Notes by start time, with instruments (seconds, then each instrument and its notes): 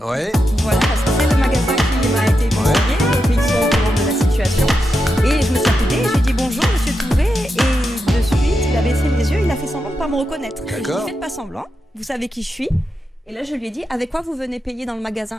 0.33 analog polysynth C#4 E4 F#4 A4, string machine C#4 C#5 F#5, kick, closed hi-hat, tambourine, shaker
0.47 closed hi-hat, tambourine, shaker
0.58 slap bass D2, open hi-hat, high conga
0.71 slap bass A1, analog polysynth C#4 E4 F#4 A4, tambourine, shaker
0.82 kick, clap, closed hi-hat, tambourine, shaker
0.95 closed hi-hat, tambourine, high conga, shaker
1.06 slap bass A1, analog polysynth C#4 E4 F#4 A4, open hi-hat
1.20 slap bass D2, finger snap, closed hi-hat, tambourine, shaker
1.30 horn section A4, kick, closed hi-hat, tambourine, high conga, shaker
1.44 analog polysynth C#4 E4 F#4 A4, finger snap, tambourine, shaker
1.55 slap bass A1, open hi-hat, low conga
1.68 analog polysynth C#4 E4 F#4 A4, tambourine, high conga, shaker
1.79 slap bass A1, kick, clap, closed hi-hat, shaker
1.92 analog polysynth C#4 E4 F#4 A4, closed hi-hat, tambourine, shaker
2.03 slap bass G2, open hi-hat, high conga
2.16 horn section A4, tambourine, shaker
2.27 analog polysynth B3 D4 E4 A4, string machine E4 B4 G5, kick, closed hi-hat, tambourine, shaker
2.40 closed hi-hat, tambourine, shaker
2.51 slap bass G2, open hi-hat, high conga, low conga
2.64 slap bass G1, analog polysynth B3 D4 E4 A4, tambourine, shaker
2.75 kick, clap, closed hi-hat, tambourine, shaker
2.89 closed hi-hat, tambourine, high conga, shaker
2.99 slap bass G1, analog polysynth B3 D4 E4 G4, horn section B4, open hi-hat, low conga
3.13 slap bass G2, finger snap, closed hi-hat, tambourine, shaker
3.24 kick, closed hi-hat, tambourine, high conga, shaker
3.37 slap bass G2, analog polysynth B3 D4 E4 A4, horn section D5, tambourine, shaker
3.48 slap bass G2, open hi-hat, low conga
3.61 analog polysynth B3 D4 E4 A4, muted slap bass stroke, tambourine, high conga, shaker
3.72 slap bass G2, kick, clap, closed hi-hat, tambourine, shaker
3.85 analog polysynth C#4 E4 F#4 A4, closed hi-hat, tambourine, shaker
3.96 slap bass F#2, string machine A4 F#5, open hi-hat, high conga
4.10 tambourine, shaker
4.20 analog polysynth C#4 E4 F#4 A4, kick, closed hi-hat, tambourine, shaker
4.34 closed hi-hat, tambourine, shaker
4.45 slap bass F#2, open hi-hat, high conga
4.58 slap bass F#1, analog polysynth C#4 E4 F#4 A4, tambourine, shaker
4.69 kick, clap, closed hi-hat, tambourine, shaker
4.83 closed hi-hat, tambourine, high conga, shaker
4.93 slap bass F#1, analog polysynth C#4 E4 F#4 A4, open hi-hat
5.07 slap bass F#2, finger snap, closed hi-hat, tambourine, shaker
5.17 horn section A4, kick, closed hi-hat, tambourine, high conga, shaker
5.29 analog polysynth C#4 E4 F#4 A4, finger snap, tambourine, shaker
5.41 slap bass E2, open hi-hat, low conga
5.55 analog polysynth C#4 E4 F#4 A4, muted slap bass stroke, tambourine, high conga, shaker
5.66 slap bass F#1, kick, clap, closed hi-hat, shaker
5.78 analog polysynth C#4 E4 F#4 A4, closed hi-hat, tambourine, shaker
5.90 slap bass B2, open hi-hat, high conga
6.04 horn section A4, tambourine, shaker
6.14 kick, closed hi-hat, tambourine, shaker
6.27 finger snap, closed hi-hat, tambourine, shaker
6.38 open hi-hat, high conga, low conga
6.51 tambourine, shaker
6.63 kick, clap, closed hi-hat, shaker
6.76 closed hi-hat, tambourine, high conga, shaker
6.87 open hi-hat, low conga
6.99 finger snap, closed hi-hat, tambourine, shaker
7.11 kick, closed hi-hat, tambourine, high conga, shaker
7.24 tambourine, shaker
7.35 open hi-hat, low conga
7.49 closed hi-hat, tambourine, high conga, shaker
7.60 kick, clap, closed hi-hat, shaker
7.73 closed hi-hat, tambourine, shaker
7.84 open hi-hat, high conga
7.97 tambourine, shaker
8.07 slap bass D2, string machine D3 C#5 F#5, analog polysynth C#4 E4 F#4 A4, kick, snare
8.31 slap bass D2, analog polysynth C#4 E4 F#4 A4, kick, crash